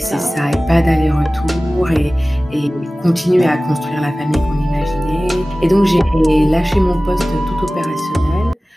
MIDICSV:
0, 0, Header, 1, 7, 480
1, 0, Start_track
1, 0, Tempo, 952381
1, 268, Time_signature, 4, 2, 24, 8
1, 4300, End_track
2, 0, Start_track
2, 0, Title_t, "Soft synth lead"
2, 0, Program_c, 0, 80
2, 0, Note_on_c, 0, 76, 107
2, 121, Note_on_c, 0, 78, 79
2, 129, Note_off_c, 0, 76, 0
2, 152, Note_on_c, 0, 79, 112
2, 159, Note_off_c, 0, 78, 0
2, 1110, Note_off_c, 0, 79, 0
2, 1716, Note_on_c, 0, 81, 99
2, 2172, Note_off_c, 0, 81, 0
2, 2196, Note_on_c, 0, 81, 112
2, 2674, Note_on_c, 0, 83, 115
2, 2682, Note_off_c, 0, 81, 0
2, 3154, Note_on_c, 0, 81, 111
2, 3161, Note_off_c, 0, 83, 0
2, 3394, Note_on_c, 0, 83, 114
2, 3402, Note_off_c, 0, 81, 0
2, 3872, Note_on_c, 0, 84, 127
2, 3879, Note_off_c, 0, 83, 0
2, 4300, Note_off_c, 0, 84, 0
2, 4300, End_track
3, 0, Start_track
3, 0, Title_t, "Synth bell"
3, 0, Program_c, 1, 98
3, 2426, Note_on_c, 1, 71, 61
3, 3628, Note_on_c, 1, 69, 54
3, 3823, Note_off_c, 1, 71, 0
3, 4300, Note_off_c, 1, 69, 0
3, 4300, End_track
4, 0, Start_track
4, 0, Title_t, "FM electric piano"
4, 0, Program_c, 2, 5
4, 0, Control_c, 2, 64, 127
4, 0, Note_on_c, 2, 55, 76
4, 0, Note_on_c, 2, 65, 69
4, 0, Note_on_c, 2, 69, 64
4, 0, Note_on_c, 2, 71, 72
4, 0, Note_on_c, 2, 76, 85
4, 95, Note_off_c, 2, 55, 0
4, 97, Note_off_c, 2, 65, 0
4, 99, Note_off_c, 2, 69, 0
4, 100, Note_off_c, 2, 71, 0
4, 102, Note_off_c, 2, 76, 0
4, 261, Note_on_c, 2, 48, 79
4, 266, Note_on_c, 2, 59, 71
4, 270, Note_on_c, 2, 69, 72
4, 272, Note_on_c, 2, 74, 66
4, 274, Control_c, 2, 64, 0
4, 276, Note_on_c, 2, 76, 82
4, 354, Control_c, 2, 64, 127
4, 884, Note_off_c, 2, 48, 0
4, 886, Note_off_c, 2, 59, 0
4, 888, Note_off_c, 2, 69, 0
4, 889, Note_off_c, 2, 74, 0
4, 892, Note_off_c, 2, 76, 0
4, 1703, Note_on_c, 2, 48, 77
4, 1707, Note_on_c, 2, 59, 70
4, 1709, Note_on_c, 2, 69, 69
4, 1712, Note_on_c, 2, 74, 66
4, 1716, Note_on_c, 2, 79, 80
4, 2016, Note_off_c, 2, 48, 0
4, 2017, Note_off_c, 2, 59, 0
4, 2018, Note_off_c, 2, 69, 0
4, 2020, Note_off_c, 2, 74, 0
4, 2022, Note_off_c, 2, 79, 0
4, 2181, Note_on_c, 2, 52, 80
4, 2186, Note_on_c, 2, 59, 70
4, 2190, Note_on_c, 2, 67, 70
4, 2194, Control_c, 2, 64, 0
4, 2195, Note_on_c, 2, 74, 81
4, 2268, Control_c, 2, 64, 127
4, 2804, Note_off_c, 2, 52, 0
4, 2807, Note_off_c, 2, 59, 0
4, 2808, Note_off_c, 2, 67, 0
4, 2811, Note_off_c, 2, 74, 0
4, 3622, Note_on_c, 2, 52, 76
4, 3627, Note_on_c, 2, 59, 67
4, 3631, Note_on_c, 2, 67, 65
4, 3636, Note_on_c, 2, 74, 85
4, 3935, Note_off_c, 2, 52, 0
4, 3937, Note_off_c, 2, 59, 0
4, 3940, Note_off_c, 2, 67, 0
4, 3942, Note_off_c, 2, 74, 0
4, 4102, Note_on_c, 2, 50, 82
4, 4105, Note_on_c, 2, 60, 72
4, 4109, Note_on_c, 2, 65, 69
4, 4111, Note_on_c, 2, 67, 70
4, 4115, Control_c, 2, 64, 0
4, 4115, Note_on_c, 2, 76, 86
4, 4217, Control_c, 2, 64, 127
4, 4300, Note_off_c, 2, 50, 0
4, 4300, Note_off_c, 2, 60, 0
4, 4300, Note_off_c, 2, 65, 0
4, 4300, Note_off_c, 2, 67, 0
4, 4300, Note_off_c, 2, 76, 0
4, 4300, End_track
5, 0, Start_track
5, 0, Title_t, "Analog synth pad"
5, 0, Program_c, 3, 89
5, 0, Note_on_c, 3, 53, 81
5, 0, Note_on_c, 3, 57, 74
5, 0, Note_on_c, 3, 65, 89
5, 250, Note_off_c, 3, 53, 0
5, 251, Note_off_c, 3, 65, 0
5, 270, Note_on_c, 3, 50, 82
5, 270, Note_on_c, 3, 64, 89
5, 2170, Note_off_c, 3, 57, 0
5, 2188, Note_on_c, 3, 55, 71
5, 3129, Note_off_c, 3, 64, 0
5, 3147, Note_on_c, 3, 62, 91
5, 4089, Note_off_c, 3, 50, 0
5, 4098, Note_off_c, 3, 62, 0
5, 4108, Note_on_c, 3, 60, 73
5, 4108, Note_on_c, 3, 65, 92
5, 4110, Note_on_c, 3, 53, 85
5, 4300, Note_off_c, 3, 53, 0
5, 4300, Note_off_c, 3, 55, 0
5, 4300, Note_off_c, 3, 60, 0
5, 4300, Note_off_c, 3, 65, 0
5, 4300, End_track
6, 0, Start_track
6, 0, Title_t, "808-style bass"
6, 0, Program_c, 4, 38
6, 267, Note_on_c, 4, 36, 113
6, 968, Note_off_c, 4, 36, 0
6, 987, Note_on_c, 4, 36, 113
6, 1227, Note_off_c, 4, 36, 0
6, 2188, Note_on_c, 4, 28, 110
6, 3008, Note_off_c, 4, 28, 0
6, 3027, Note_on_c, 4, 28, 104
6, 3373, Note_off_c, 4, 28, 0
6, 3388, Note_on_c, 4, 28, 106
6, 3849, Note_off_c, 4, 28, 0
6, 4108, Note_on_c, 4, 38, 111
6, 4300, Note_off_c, 4, 38, 0
6, 4300, End_track
7, 0, Start_track
7, 0, Title_t, "Drums"
7, 28, Note_on_c, 9, 42, 55
7, 79, Note_off_c, 9, 42, 0
7, 108, Note_on_c, 9, 42, 56
7, 159, Note_off_c, 9, 42, 0
7, 187, Note_on_c, 9, 42, 55
7, 238, Note_off_c, 9, 42, 0
7, 266, Note_on_c, 9, 42, 68
7, 268, Note_on_c, 9, 36, 121
7, 317, Note_off_c, 9, 42, 0
7, 318, Note_off_c, 9, 36, 0
7, 633, Note_on_c, 9, 37, 69
7, 683, Note_off_c, 9, 37, 0
7, 748, Note_on_c, 9, 42, 76
7, 752, Note_on_c, 9, 38, 110
7, 798, Note_off_c, 9, 42, 0
7, 802, Note_off_c, 9, 38, 0
7, 987, Note_on_c, 9, 36, 98
7, 1038, Note_off_c, 9, 36, 0
7, 2187, Note_on_c, 9, 42, 73
7, 2188, Note_on_c, 9, 36, 122
7, 2237, Note_off_c, 9, 42, 0
7, 2238, Note_off_c, 9, 36, 0
7, 2667, Note_on_c, 9, 42, 78
7, 2672, Note_on_c, 9, 38, 115
7, 2718, Note_off_c, 9, 42, 0
7, 2722, Note_off_c, 9, 38, 0
7, 3027, Note_on_c, 9, 36, 101
7, 3078, Note_off_c, 9, 36, 0
7, 3148, Note_on_c, 9, 42, 65
7, 3198, Note_off_c, 9, 42, 0
7, 3388, Note_on_c, 9, 36, 99
7, 3438, Note_off_c, 9, 36, 0
7, 3632, Note_on_c, 9, 42, 76
7, 3633, Note_on_c, 9, 38, 109
7, 3682, Note_off_c, 9, 42, 0
7, 3683, Note_off_c, 9, 38, 0
7, 3870, Note_on_c, 9, 42, 57
7, 3920, Note_off_c, 9, 42, 0
7, 3949, Note_on_c, 9, 42, 56
7, 3999, Note_off_c, 9, 42, 0
7, 4027, Note_on_c, 9, 42, 53
7, 4077, Note_off_c, 9, 42, 0
7, 4107, Note_on_c, 9, 42, 69
7, 4108, Note_on_c, 9, 36, 119
7, 4157, Note_off_c, 9, 42, 0
7, 4158, Note_off_c, 9, 36, 0
7, 4300, End_track
0, 0, End_of_file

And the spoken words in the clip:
c'est ça. et pas d'aller-retour et, et continuer à construire la famille qu'on imaginait. Et donc j'ai lâché mon poste tout opérationnel